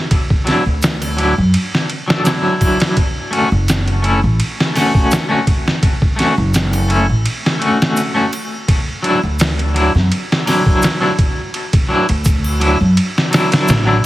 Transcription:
0.11 kick, ride
0.30 kick
0.45 clean electric guitar F#3 D4 E4, snare, ride
0.66 upright bass D2
0.82 snare, ride, shaker
1.02 ride, triangle
1.17 clean electric guitar F#3 D4 E4, ride
1.38 upright bass F#2
1.54 ride
1.75 snare
1.90 ride
2.08 clean electric guitar F#3 D4 A4, snare
2.24 clean electric guitar F#3 D4 E4, snare, ride, shaker
2.61 kick, ride, triangle
2.80 snare, ride
2.97 kick, ride
3.31 clean electric guitar A3 C#4 F#4, ride
3.52 upright bass F#1
3.68 snare, ride, shaker
3.88 ride
4.02 clean electric guitar A3 C#4 E4, ride
4.23 upright bass A1
4.40 ride
4.60 snare
4.74 clean electric guitar A3 C#4 F#4, snare, open hi-hat, triangle
4.95 kick
5.11 snare, ride, shaker
5.29 clean electric guitar A3 C#4 F#4
5.47 kick, ride
5.68 snare
5.83 kick, ride
6.02 kick
6.16 clean electric guitar A3 C#4 F#4, snare, ride
6.38 upright bass F#1
6.54 snare, ride, shaker
6.73 ride, triangle
6.88 clean electric guitar A3 C#4 E4, ride
7.09 upright bass A1
7.26 ride
7.46 snare
7.59 clean electric guitar A3 C#4 F#4, ride
7.82 snare
7.97 ride, shaker
8.14 clean electric guitar A3 C#4 F#4
8.33 ride, triangle
8.68 kick, ride
9.03 clean electric guitar F#3 D4 E4, ride
9.23 upright bass D2
9.39 snare, ride, shaker
9.59 ride
9.74 clean electric guitar F#3 D4 E4, ride
9.95 upright bass F#2, snare
10.12 ride
10.32 snare
10.46 clean electric guitar F#3 D4 E4, snare, open hi-hat, triangle
10.66 kick
10.82 snare, ride, shaker
11.00 clean electric guitar F#3 D4 E4
11.19 kick, ride
11.54 ride
11.73 kick, ride
11.89 clean electric guitar F#3 D4 E4
12.09 upright bass D2, ride
12.25 kick, ride, shaker
12.44 triangle
12.60 clean electric guitar F#3 D4 E4, ride
12.80 upright bass F#2
12.97 ride
13.18 snare
13.31 clean electric guitar F#3 D4 E4, snare, ride, triangle
13.52 snare, ride
13.68 upright bass A1, snare, ride, shaker
13.85 clean electric guitar F#3 D4 E4

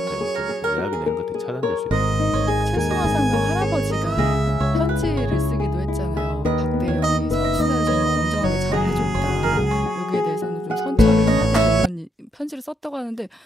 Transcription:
Already playing: nylon-string guitar F#3 C#4 A#4, harmonica C#5
0.07 mandolin C#5
0.21 nylon-string guitar G#4
0.35 mandolin A#4
0.49 nylon-string guitar G#4
0.64 nylon-string guitar A#4, mandolin A#4
0.78 nylon-string guitar F#4
0.93 nylon-string guitar G#4
1.06 nylon-string guitar A#4
1.34 nylon-string guitar G#4
1.63 nylon-string guitar A#4, mandolin C#5
1.91 fingered electric bass G#1, nylon-string guitar G#2 A#4, mandolin D#5, harmonica D#5
2.19 nylon-string guitar D#4
2.33 fingered electric bass G#1, mandolin C#5
2.48 nylon-string guitar G#4, mandolin D#5, harmonica G#5
2.76 fingered electric bass D#2, nylon-string guitar A#4, harmonica G#5
2.91 mandolin D#5
3.04 fingered electric bass G#1, nylon-string guitar G#4
3.33 nylon-string guitar A#4, mandolin C#5
3.61 nylon-string guitar G#4, harmonica C#5
3.90 nylon-string guitar A#4, harmonica D#5
4.05 harmonica E5
4.17 fingered electric bass C#2, nylon-string guitar C#3 G#4, mandolin D#5
4.47 nylon-string guitar C#4
4.60 fingered electric bass C#2, mandolin C#5
4.75 nylon-string guitar E4
4.89 mandolin B4
5.03 fingered electric bass G#1, nylon-string guitar G#4
5.17 mandolin C#5
5.31 fingered electric bass C#2, nylon-string guitar E4
5.60 nylon-string guitar G#4
5.88 nylon-string guitar E4
6.17 nylon-string guitar G#4, mandolin E5
6.45 fingered electric bass D#2, nylon-string guitar D#3 B4, mandolin D#5
6.73 nylon-string guitar B3
6.88 fingered electric bass D#2, mandolin C#5
7.02 nylon-string guitar D#4, mandolin D#5, harmonica D#5
7.30 fingered electric bass F#1, nylon-string guitar B4, harmonica E5
7.44 mandolin D#5
7.59 fingered electric bass D#2, nylon-string guitar D#4, harmonica D#5
7.87 nylon-string guitar B4, mandolin C#5
8.16 nylon-string guitar D#4
8.44 fingered electric bass F#1, nylon-string guitar F#3, harmonica C#5
8.72 nylon-string guitar F#3 G#4, harmonica G#4, mandolin D#5
9.00 nylon-string guitar C#4
9.14 fingered electric bass F#1, mandolin C#5
9.29 nylon-string guitar F#4
9.43 mandolin A#4
9.57 fingered electric bass C#2, nylon-string guitar G#4
9.71 mandolin C#5
9.86 nylon-string guitar F#4
10.14 nylon-string guitar G#4
10.42 nylon-string guitar F#4
10.70 nylon-string guitar G#4, mandolin F#5
10.99 fingered electric bass A1, nylon-string guitar A3 B4, harmonica C#5, kick, crash
11.27 nylon-string guitar C#4, mandolin D#5, tambourine
11.41 fingered electric bass A1
11.54 nylon-string guitar E4, mandolin E5, clap, tambourine

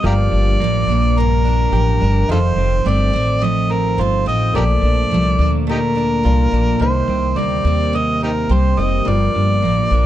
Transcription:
Already playing: steel-string acoustic guitar C3 G3 A#3 D#4 G4
0.03 upright bass G1, steel-string acoustic guitar G2, clean electric guitar F3, upright piano A#3 G4 F5, harmonica G4 A#4 D5
0.32 upright bass G1, clean electric guitar D4
0.60 upright bass A1, steel-string acoustic guitar F3, clean electric guitar A#3
0.87 upright bass A#1, steel-string acoustic guitar A#3, clean electric guitar D4
1.17 steel-string acoustic guitar G2, clean electric guitar A#3, harmonica A#4
1.45 clean electric guitar D4, steel-string acoustic guitar D4
1.72 upright bass A1, steel-string acoustic guitar F3, clean electric guitar G4
2.01 upright bass G1, steel-string acoustic guitar A#3, clean electric guitar D4
2.29 upright bass F1, clean electric guitar D#3, steel-string acoustic guitar F3, upright piano D#4 A4, harmonica F4 A4 C5
2.33 upright piano F5
2.56 upright bass F1, clean electric guitar C4
2.85 upright bass G1, clean electric guitar A3, steel-string acoustic guitar C4, harmonica D5
3.13 upright bass A1, steel-string acoustic guitar C4, clean electric guitar C4
3.42 steel-string acoustic guitar F3, clean electric guitar A3, harmonica D#5
3.70 clean electric guitar C4, steel-string acoustic guitar D#4, harmonica A#4
3.98 upright bass G1, steel-string acoustic guitar C4, clean electric guitar F4, harmonica C5
4.26 upright bass A1, steel-string acoustic guitar C4, clean electric guitar C4, harmonica D#5
4.53 upright bass A#1, steel-string acoustic guitar A#2, clean electric guitar A3, upright piano A#3 D5 A5, harmonica G4 A#4 D5
4.82 upright bass A#1, clean electric guitar D4
5.10 upright bass C2, steel-string acoustic guitar F3, clean electric guitar A3
5.39 upright bass D2, steel-string acoustic guitar A#3, clean electric guitar D4
5.67 steel-string acoustic guitar A#2, clean electric guitar A3, harmonica D#4 G4 A#4
5.95 steel-string acoustic guitar D4, clean electric guitar D4
6.23 upright bass C2, steel-string acoustic guitar F3, upright piano A#3 D5 A5, clean electric guitar F4
6.51 upright bass A#1, steel-string acoustic guitar A#3, clean electric guitar D4
6.79 upright bass C2, steel-string acoustic guitar C3, clean electric guitar D#3, upright piano A#3 D#4 C5, harmonica C5
7.08 upright bass C2, clean electric guitar C4
7.36 upright bass D2, steel-string acoustic guitar G3, clean electric guitar A#3, harmonica D5
7.64 upright bass D#2, steel-string acoustic guitar A#3, clean electric guitar C4
7.93 steel-string acoustic guitar C3, clean electric guitar A#3, harmonica D#5
8.21 clean electric guitar C4, steel-string acoustic guitar D#4, harmonica D#4 G4 A#4
8.49 upright bass C2, steel-string acoustic guitar G3, clean electric guitar G4, harmonica C5
8.77 upright bass F1, steel-string acoustic guitar A#3, upright piano A#3 D#4 C5, clean electric guitar C4, harmonica D#5
9.05 upright bass G1, steel-string acoustic guitar G2, clean electric guitar F3, upright piano G3 F4, harmonica D5
9.09 upright piano A#4
9.35 upright bass G1, clean electric guitar D4
9.62 upright bass A1, steel-string acoustic guitar F3, clean electric guitar A#3
9.91 upright bass A#1, steel-string acoustic guitar A#3, clean electric guitar D4

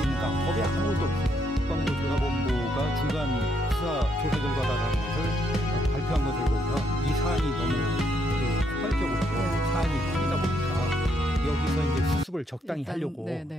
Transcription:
Already playing: twelve-string acoustic guitar C#4, ambient pad C#5
0.03 picked electric bass F#1, twelve-string acoustic guitar E3 F#4, clean electric guitar F#4, ambient pad F#5 A#5 E6, kick, closed hi-hat
0.34 picked electric bass F#1, twelve-string acoustic guitar C#4
0.64 picked electric bass F#1, twelve-string acoustic guitar F#4, snare, closed hi-hat
0.96 picked electric bass F#1, twelve-string acoustic guitar A#3
1.26 twelve-string acoustic guitar C#4, kick, closed hi-hat
1.57 picked electric bass F#1, twelve-string acoustic guitar A#3, kick
1.87 picked electric bass F#1, clean electric guitar A#4, snare, closed hi-hat
2.18 picked electric bass F#1, twelve-string acoustic guitar F#4, kick
2.48 picked electric bass G#1, twelve-string acoustic guitar B3 F#4, ambient pad G#4 G#5 D#6, clean electric guitar B4, kick, closed hi-hat
2.79 picked electric bass G#1, twelve-string acoustic guitar D#4
3.09 picked electric bass G#1, twelve-string acoustic guitar F#4, clean electric guitar A#4, snare, closed hi-hat
3.41 picked electric bass G#1, twelve-string acoustic guitar B3
3.71 twelve-string acoustic guitar D#4, clean electric guitar G#4, kick, closed hi-hat
4.02 picked electric bass G#1, kick
4.32 picked electric bass G#1, twelve-string acoustic guitar D#4, clean electric guitar B4, snare, closed hi-hat
4.63 picked electric bass G#1, twelve-string acoustic guitar F#4, clean electric guitar C5
4.93 picked electric bass G#1, twelve-string acoustic guitar E3 F#4, ambient pad C6 E6, kick, closed hi-hat
5.24 picked electric bass G#1, twelve-string acoustic guitar D#4
5.54 picked electric bass G#1, twelve-string acoustic guitar F#4, snare, closed hi-hat
5.85 picked electric bass G#1, twelve-string acoustic guitar C4, kick
6.16 twelve-string acoustic guitar D#4, kick, closed hi-hat
6.46 picked electric bass G#1, twelve-string acoustic guitar C4, kick
6.77 picked electric bass G#1, twelve-string acoustic guitar D#4, snare, closed hi-hat
7.07 picked electric bass G#1, twelve-string acoustic guitar F#4
7.38 picked electric bass G#1, twelve-string acoustic guitar E3 G#4, clean electric guitar E4, ambient pad B4 G#5 C#6, kick, closed hi-hat
7.68 picked electric bass G#1, twelve-string acoustic guitar C#4, clean electric guitar F#4
7.99 picked electric bass G#1, twelve-string acoustic guitar G#4, clean electric guitar G#4, snare, closed hi-hat
8.30 picked electric bass G#1, twelve-string acoustic guitar B3
8.61 twelve-string acoustic guitar C#4, clean electric guitar F#4, kick, closed hi-hat
8.91 picked electric bass G#1, twelve-string acoustic guitar B3, clean electric guitar E4, kick
9.22 picked electric bass G#1, twelve-string acoustic guitar C#4, snare, closed hi-hat
9.52 picked electric bass G#1, twelve-string acoustic guitar G#4
9.83 picked electric bass F#1, twelve-string acoustic guitar E3 F#4, clean electric guitar D#4, ambient pad A#4 F#5 E6, kick, closed hi-hat
10.14 picked electric bass F#1, twelve-string acoustic guitar C#4, clean electric guitar E4
10.44 picked electric bass F#1, twelve-string acoustic guitar F#4, snare, closed hi-hat
10.75 picked electric bass F#1, twelve-string acoustic guitar A#3
10.92 clean electric guitar F#4
11.05 picked electric bass D#2, twelve-string acoustic guitar A#3, clean electric guitar G#4, ambient pad G#5 C#6, kick, closed hi-hat
11.36 picked electric bass D#2, twelve-string acoustic guitar A#3, kick
11.67 picked electric bass D#2, twelve-string acoustic guitar C#4, snare
11.97 picked electric bass D#2, twelve-string acoustic guitar G#4, mid tom
12.12 floor tom

